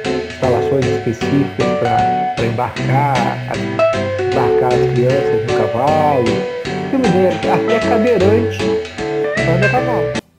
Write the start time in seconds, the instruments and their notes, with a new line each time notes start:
0.04 upright bass E2, steel-string acoustic guitar D3 A3 C4 F#4 A4, kick, hi-hat pedal, ride
0.30 ride
0.43 upright bass F#2, steel-string acoustic guitar D3 A3 C4 F#4 A4, kick, ride
0.81 upright bass G#2, steel-string acoustic guitar D3 A3 C4 F#4 A4, kick, hi-hat pedal, ride
1.07 muted upright bass stroke
1.21 upright bass G2, steel-string acoustic guitar D3 F#3 B3 D4 G4, kick, ride
1.59 upright bass F#2, steel-string acoustic guitar D3 F#3 B3 D4 G4, electric slide guitar D5, kick, hi-hat pedal, ride
1.85 electric slide guitar F#5, ride
1.98 upright bass E2, steel-string acoustic guitar D3 F#3 B3 D4 G4, kick, ride
2.37 upright bass D2, steel-string acoustic guitar D3 F#3 B3 D4 G4, kick, hi-hat pedal, ride
2.76 upright bass C2, steel-string acoustic guitar C3 G3 B3 E4 G4, kick, ride
3.15 upright bass B1, steel-string acoustic guitar C3 G3 B3 E4 G4, kick, hi-hat pedal, ride
3.54 upright bass A1, steel-string acoustic guitar C3 G3 B3 E4 G4, kick, ride
3.79 electric slide guitar E5, ride
3.92 upright bass G1, steel-string acoustic guitar C3 G3 B3 E4 G4, electric slide guitar C5, kick, hi-hat pedal, ride
4.18 electric slide guitar F#4, ride
4.31 upright bass D2, steel-string acoustic guitar D3 A3 C4 F#4 A4, kick, ride
4.70 upright bass C2, steel-string acoustic guitar D3 A3 C4 F#4 A4, kick, hi-hat pedal, ride
4.95 ride
5.09 upright bass A1, steel-string acoustic guitar D3 A3 C4 F#4 A4, kick, ride
5.47 upright bass A2, steel-string acoustic guitar D3 A3 C4 F#4 A4, electric slide guitar D5, kick, hi-hat pedal, ride
5.86 upright bass G2, steel-string acoustic guitar D3 F#3 B3 D4 G4, kick, ride
6.12 electric slide guitar B4
6.26 upright bass E2, steel-string acoustic guitar D3 F#3 B3 D4 G4, kick, hi-hat pedal, ride
6.51 muted upright bass stroke
6.65 upright bass F#2, steel-string acoustic guitar D3 F#3 B3 D4 G4, kick, ride
7.04 upright bass G2, steel-string acoustic guitar D3 F#3 B3 D4 G4, electric slide guitar G5, kick, hi-hat pedal, ride
7.29 snare
7.42 upright bass A2, steel-string acoustic guitar E3 G3 C#4 E4 A4, kick, ride
7.68 electric slide guitar E5, snare
7.81 upright bass F#2, steel-string acoustic guitar E3 G3 C#4 E4 A4, kick, hi-hat pedal, ride
8.07 ride
8.20 upright bass G2, steel-string acoustic guitar E3 G3 C#4 E4 A4, kick, ride
8.59 upright bass E2, steel-string acoustic guitar E3 G3 C#4 E4 A4, kick, hi-hat pedal, ride
8.85 ride
8.97 upright bass D2, steel-string acoustic guitar D3 A3 D4 E4 A4, kick, ride
9.24 electric slide guitar D5
9.36 upright bass C2, steel-string acoustic guitar D3 A3 D4 E4 A4, electric slide guitar E5, kick, hi-hat pedal, ride
9.62 electric slide guitar C5, ride
9.75 upright bass B1, steel-string acoustic guitar D3 A3 D4 E4 A4, electric slide guitar D5, kick
10.14 upright bass A1, steel-string acoustic guitar D3 A3 D4 E4 A4, electric slide guitar A4, kick, hi-hat pedal, ride